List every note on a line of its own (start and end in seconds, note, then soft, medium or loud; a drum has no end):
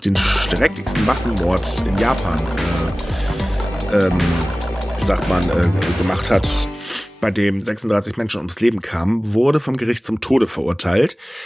0.15 0.44 G1 medium
0.15 6.40 D3 medium
0.15 0.21 G3 loud
0.15 6.40 G3 medium
0.15 6.40 A#3 medium
0.15 6.40 G4 medium
0.15 kick loud
0.15 closed hi-hat medium
0.26 0.31 G2 medium
0.36 0.41 G2 medium
0.36 cross-stick medium
0.36 closed hi-hat medium
0.46 0.65 G1 medium
0.46 0.51 D#3 medium
0.56 0.61 G2 medium
0.56 closed hi-hat medium
0.66 0.71 G3 medium
0.76 0.82 G2 medium
0.76 closed hi-hat medium
0.86 1.05 G1 loud
0.86 0.92 G3 medium
0.96 1.02 G2 medium
0.96 snare loud
0.96 clap loud
0.96 closed hi-hat medium
1.07 1.86 A#1 loud
1.07 1.12 G2 medium
1.17 cross-stick medium
1.17 closed hi-hat medium
1.37 closed hi-hat medium
1.57 closed hi-hat medium
1.77 1.83 A#3 loud
1.77 kick loud
1.77 closed hi-hat medium
1.88 2.07 A1 loud
1.88 1.93 D3 medium
1.98 2.03 D3 medium
1.98 cross-stick medium
1.98 snare medium
1.98 closed hi-hat medium
2.08 2.27 G1 loud
2.08 2.13 G3 medium
2.18 2.24 D3 medium
2.18 closed hi-hat medium
2.28 3.08 A#1 loud
2.28 2.34 A#3 medium
2.38 2.44 D3 medium
2.38 closed hi-hat medium
2.49 2.54 A#3 medium
2.59 2.64 D3 medium
2.59 cross-stick medium
2.59 snare loud
2.59 clap loud
2.59 closed hi-hat medium
2.69 2.74 D3 medium
2.79 closed hi-hat medium
2.89 kick medium
2.99 closed hi-hat medium
3.10 3.28 G1 loud
3.10 kick loud
3.19 closed hi-hat medium
3.30 3.38 A1 loud
3.40 3.69 G1 loud
3.40 3.45 G3 loud
3.40 kick loud
3.40 closed hi-hat medium
3.50 3.55 G2 medium
3.60 3.65 G2 medium
3.60 cross-stick medium
3.60 closed hi-hat medium
3.70 3.89 G1 loud
3.70 3.75 D#3 medium
3.80 3.86 G2 medium
3.80 closed hi-hat medium
3.91 3.96 G3 medium
4.00 4.06 G2 medium
4.00 closed hi-hat medium
4.11 4.29 G1 loud
4.11 4.16 G3 medium
4.21 4.26 G2 medium
4.21 snare loud
4.21 clap loud
4.21 closed hi-hat medium
4.31 5.11 A#1 loud
4.31 4.36 G2 medium
4.41 cross-stick medium
4.41 closed hi-hat medium
4.61 closed hi-hat medium
4.82 closed hi-hat medium
5.02 5.07 G3 loud
5.02 kick loud
5.02 closed hi-hat medium
5.12 5.31 A1 loud
5.12 5.17 G2 medium
5.22 5.28 G2 medium
5.22 cross-stick medium
5.22 snare medium
5.22 closed hi-hat medium
5.32 5.51 G1 loud
5.32 5.38 D#3 medium
5.42 5.48 G2 medium
5.42 closed hi-hat medium
5.53 5.61 D2 loud
5.53 5.58 G3 medium
5.63 5.81 G2 loud
5.63 5.68 G2 medium
5.63 closed hi-hat medium
5.73 5.78 D3 medium
5.83 6.02 D2 loud
5.83 5.88 G2 medium
5.83 cross-stick medium
5.83 snare loud
5.83 clap medium
5.83 closed hi-hat medium
5.93 5.98 G2 medium
6.03 6.42 G2 loud
6.03 closed hi-hat medium
6.14 kick medium
6.23 closed hi-hat medium
6.34 kick loud
6.44 6.63 G1 loud
6.44 6.59 D3 loud
6.44 6.63 D3 medium
6.44 6.63 G3 medium
6.44 6.63 B3 medium
6.44 6.63 G4 medium
6.44 kick loud
6.44 crash medium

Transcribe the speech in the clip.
den schrecklichsten Massenmord in Japan, äh, ähm, wie sagt man, äh, gemacht hat, bei dem 36 Menschen ums Leben kamen, wurde vom Gericht zum Tode verurteilt.